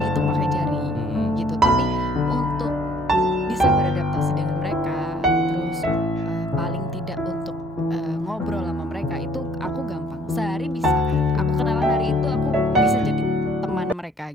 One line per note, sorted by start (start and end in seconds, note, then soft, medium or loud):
0.00 1.61 F#1 medium
0.00 0.15 D3 medium
0.00 1.15 A3 medium
0.00 0.65 D4 medium
0.00 1.68 F#5 loud
0.00 1.64 A5 loud
0.15 0.95 D3 medium
0.65 1.46 D4 medium
1.15 1.66 A3 medium
1.62 3.59 B1 medium
1.62 3.11 B5 loud
2.16 2.93 D3 medium
2.64 3.43 D4 medium
3.10 3.63 F#3 medium
3.10 3.62 A5 medium
3.60 5.83 G1 medium
3.60 5.25 G5 loud
4.16 5.04 D3 soft
4.71 5.62 E4 medium
5.24 5.88 E3 medium
5.24 5.86 F#5 medium
5.83 8.37 A1 medium
5.83 9.62 E5 medium
6.53 7.55 C#3 soft
7.17 8.16 E4 medium
7.77 8.76 E3 soft
8.40 9.39 E2 medium
9.03 10.03 C#3 soft
9.65 10.65 E4 soft
10.29 10.86 E3 soft
10.83 12.71 D2 medium
10.83 11.79 F#5 medium
10.83 11.83 A5 medium
11.12 11.51 D3 soft
11.37 11.75 F#3 soft
11.59 11.98 D4 soft
11.82 12.22 F#3 soft
11.82 12.50 E5 medium
11.82 12.53 G5 medium
12.08 12.45 D3 soft
12.33 12.69 A2 soft
12.54 12.91 F#3 soft
12.54 12.75 C#5 medium
12.54 12.76 E5 medium
12.75 13.14 A2 soft
12.75 13.88 D5 medium
12.75 13.91 F#5 medium
13.02 13.37 D3 soft
13.23 13.59 F#3 soft
13.45 13.83 D4 soft
13.68 13.92 F#3 soft